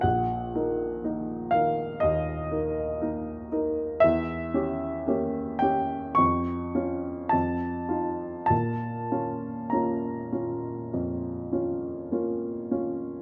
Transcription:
\new Staff \with { instrumentName = "Upright piano" } { \time 4/4 \key ees \dorian \tempo 4 = 54 << { ges''4. f''8 ees''2 | e''4. g''8 des'''4 a''4 | a''4 bes''2 r4 | } \\ { bes,,8 <ees' bes'>8 <bes ees' bes'>8 <ees' bes'>8 ees,8 <ees' bes'>8 <bes ees' bes'>8 <ees' bes'>8 | e,8 <cis' g'>8 <bes cis' g'>8 <cis' g'>8 f,8 <des' f'>8 f,8 <ees' f'>8 | bes,8 <des' f'>8 <bes des' f'>8 <des' f'>8 f,8 <des' f'>8 <bes des' f'>8 <des' f'>8 | } >> }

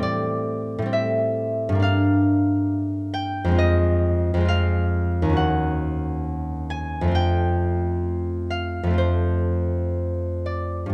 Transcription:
<<
  \new Staff \with { instrumentName = "Harp" } { \time 4/4 \key f \major \tempo 4 = 67 <d'' e'' g'' a''>4 e''4 f''4. g''8 | ees''4 f''4 ges''4. gis''8 | g''4. f''8 c''4. d''8 | }
  \new Staff \with { instrumentName = "Harp" } { \time 4/4 \key f \major <a, g c'>4 <a, g c'>4 <g, g bes d'>2 | <f, aes c' f'>4 <f, aes c' f'>4 <ees, bes des' ges'>2 | <f, a c' f'>2 <f, a c' f'>2 | }
>>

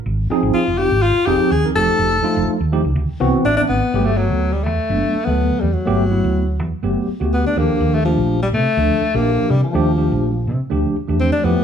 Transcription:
<<
  \new Staff \with { instrumentName = "Tine electric piano" } { \time 4/4 \key d \phrygian \tempo 4 = 124 << { r1 | r2. e''8 fis''8 | \key g \major r1 | r1 |
r1 | r1 | } \\ { r8 <f c' ees' aes'>8. r16 <f c' ees' f'>16 <ees' f'>16 r8 <f c' ees' aes'>8 r16 <f c' ees' bes'>16 <f a ees' g'>8~ | <f a ees' g'>16 r16 <f a ees' f'>8. r16 <f a ees' g'>16 <ees' g'>16 r8 <e b c' fis'>8 r16 <e b c' d'>16 <c' fis'>16 r16 | <fis a b g'>16 r16 <a b fis' a'>8. r16 <b g'>16 r16 <fis a b d'>8 r16 <fis a b a'>8. r8 | <fis a b g'>16 r16 <fis a b e'>8. r16 <b g'>16 r16 <fis a b g'>8 r16 <a b fis' g'>8. <f d' g' a'>8~ |
<f d' g' a'>16 r16 <f a d' g'>8. r16 <d' bes'>16 r16 <f a d' a'>8 r16 <f d' g' a'>8. r8 | <f a d' g'>16 r16 <f a d' g'>8. r16 <d' g'>16 r16 <f a d' g'>8 r16 <f a d' g'>8. <f a e' g'>8 | } >> }
  \new Staff \with { instrumentName = "Alto saxophone" } { \time 4/4 \key d \phrygian r4 f'8 g'8 f'8 g'8 aes'16 r16 a'8~ | a'4. r4. d'16 d'16 b8~ | \key g \major b16 a16 fis8. g16 a4~ a16 b8. g16 fis16~ | fis4.~ fis16 r4 r16 b16 d'16 bes8~ |
bes16 a16 f8. g16 a4~ a16 bes8. g16 f16~ | f4.~ f16 r4 r16 c'16 d'16 b8 | }
  \new Staff \with { instrumentName = "Fingered electric bass" } { \clef bass \time 4/4 \key d \phrygian aes,,8 r16 aes,,16 r16 f,,8 aes,,8 r16 f,,16 r16 ees,16 r16 f,,16 r16 | f,,8 r16 f,,16 r16 ees,8 des,16 d,16 r16 c,16 r16 a,,16 r16 aes,,16 r16 | \key g \major g,,8. d,8. e,16 r16 fis,,16 r8 d,8 r16 e,16 r16 | g,,8. d,8. e,16 r16 fis,,16 r8 d,8 r16 ees,16 r16 |
ees,8. bes,,8. c16 r16 d,16 r8 bes,,8 r16 c16 r16 | ees,8. bes,,8. c16 r16 d,16 r8 e,8 r16 f,16 r16 | }
>>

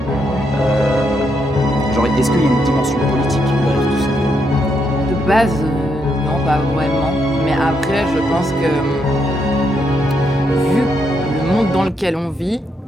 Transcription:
<<
  \new Staff \with { instrumentName = "Violin section" } { \time 4/4 \key cis \minor \tempo 4 = 82 e''2 b''2 | gis''2 fis''4. r8 | gis''4 cis'''4 b''2 | ais''4 gis''4 fis''2 | }
  \new Staff \with { instrumentName = "Violin section" } { \time 4/4 \key cis \minor << { b'1~ | b'2 cis''4.~ cis''16 r16 | cis''2 gis'8 a'8 b'4 | cis''4 ais'4 ais'8 dis''8 cis''4 | } \\ { gis'2 fis'2~ | fis'2.~ fis'8. r16 | e'2. gis'4 | fis'4 fis'4 ais'2 | } >> }
  \new Staff \with { instrumentName = "Grand piano" } { \time 4/4 \key cis \minor cis,4 <gis' b'>4 cis,4 <fis' a'>4 | cis,4 <fis' gis'>4 cis,4 <fis' a'>4 | cis,4 cis'4 <e' b'>2 | cis,4 cis'4 <fis' ais'>2 | }
  \new Staff \with { instrumentName = "Harp" } { \time 4/4 \key cis \minor <cis cis'>8 cis'8 b'8 gis'8 cis8 dis'8 a'8 fis'8 | cis8 e'8 gis'8 fis'8 cis8 cis'8 a'8 fis'8 | cis8 cis'8 gis''8 e'8 b8 cis'8 gis'8 e'8 | cis8 cis'8 ais'8 fis'8 ais8 cis'8 ais'8 fis'8 | }
  \new Staff \with { instrumentName = "Viola section" } { \time 4/4 \key cis \minor << { cis'2 dis'2 | e'2 cis'4.~ cis'16 r16 | cis'4 e'8 e'2~ e'8 | cis'4 dis'8 cis'8 cis'2 | } \\ { gis2 a2 | gis2 a4.~ a16 r16 | gis8 b8 cis'2 fis8 gis8 | ais8 gis8 fis2 ais8 cis'8 | } >> }
  \new Staff \with { instrumentName = "Cello section" } { \clef bass \time 4/4 \key cis \minor cis1~ | cis2.~ cis8. r16 | cis1~ | cis1 | }
>>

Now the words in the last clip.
Mhm. Euh, genre, est-ce qu'il y a une dimension politique derrière tout ça? De base, euh, non, pas vraiment. Mais après, je pense que vu le monde dans lequel on vit,